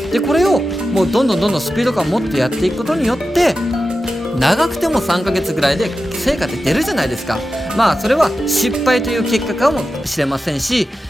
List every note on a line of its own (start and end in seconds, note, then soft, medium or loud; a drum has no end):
0.00 0.27 G4 medium
0.00 0.29 A4 medium
0.00 0.11 D5 medium
0.11 0.45 D4 medium
0.11 0.63 A4 medium
0.28 0.45 G4 medium
0.45 0.63 D4 medium
0.45 0.97 D5 medium
0.45 maracas medium
0.79 1.14 A#3 medium
0.79 maracas medium
0.96 1.32 A#3 medium
0.96 maracas medium
1.14 1.49 A#4 medium
1.32 1.66 D5 medium
1.32 maracas medium
1.48 1.83 D3 medium
1.48 maracas medium
1.66 2.01 D3 medium
1.66 2.18 A4 medium
1.83 2.35 E4 medium
1.83 maracas medium
1.99 2.33 D4 medium
1.99 maracas medium
2.17 2.51 A3 medium
2.17 2.69 E4 medium
2.34 2.52 D4 medium
2.34 maracas medium
2.52 2.69 A3 medium
2.52 3.04 A4 medium
2.52 maracas medium
2.69 3.21 C5 medium
2.85 3.20 F3 medium
2.85 3.39 F4 medium
2.85 maracas medium
3.04 3.39 F3 medium
3.04 maracas medium
3.20 3.55 F4 medium
3.20 3.72 D5 medium
3.39 3.73 A4 medium
3.39 maracas medium
3.56 3.90 A#3 medium
3.56 maracas medium
3.73 4.08 A#3 medium
3.73 4.25 F5 medium
3.90 4.42 C5 medium
3.90 maracas medium
4.07 4.41 A#4 medium
4.07 maracas medium
4.25 4.59 F4 medium
4.25 4.76 C5 medium
4.41 4.58 A#4 medium
4.41 maracas medium
4.59 4.77 F4 medium
4.59 5.11 A#4 medium
4.59 maracas medium
4.76 5.28 D5 medium
4.93 5.28 G3 medium
4.93 5.46 G4 medium
4.93 maracas medium
5.10 5.46 G3 medium
5.10 maracas medium
5.28 5.62 G4 medium
5.28 5.80 E5 medium
5.45 5.80 A#4 medium
5.45 maracas medium
5.62 5.97 F3 medium
5.62 maracas medium
5.80 6.15 F3 medium
5.80 6.32 C5 medium
5.97 6.49 G4 medium
5.97 maracas medium
6.14 6.48 F4 medium
6.14 maracas medium
6.32 6.66 C4 medium
6.49 6.66 F4 medium
6.49 maracas medium
6.66 6.84 C4 medium
6.66 7.18 E5 medium
6.66 maracas medium
6.83 7.35 G5 medium
7.01 7.35 C4 medium
7.01 7.53 C5 medium
7.01 maracas medium
7.18 7.52 C4 medium
7.18 maracas medium
7.35 7.70 C5 medium
7.35 7.87 A5 medium
7.52 7.87 E5 medium
7.52 maracas medium
7.70 8.04 G3 medium
7.70 maracas medium
7.87 8.21 G3 medium
7.87 8.39 F5 medium
8.05 8.56 C5 medium
8.05 maracas medium
8.22 8.55 G4 medium
8.22 maracas medium
8.39 8.73 D4 medium
8.39 8.90 A4 medium
8.56 8.73 G4 medium
8.56 maracas medium
8.73 8.91 D4 medium
8.73 9.25 D5 medium
8.73 maracas medium
8.91 9.42 E5 medium
9.07 9.42 A#3 medium
9.07 9.60 A#4 medium
9.07 maracas medium
9.25 9.60 A#3 medium
9.25 9.41 A#4 medium
9.25 maracas medium
9.42 9.76 A#4 medium
9.42 9.94 A5 medium
9.60 9.94 D5 medium
9.77 10.03 D3 medium
9.77 maracas medium
9.94 10.03 D3 medium
9.94 10.03 C5 medium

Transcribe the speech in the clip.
でこれをもうどんどんどんどんスピード感を持ってやっていくことによって 長くても3ヶ月ぐらいで成果って出るじゃないですか。まあそれは失敗という結果かもしれませんし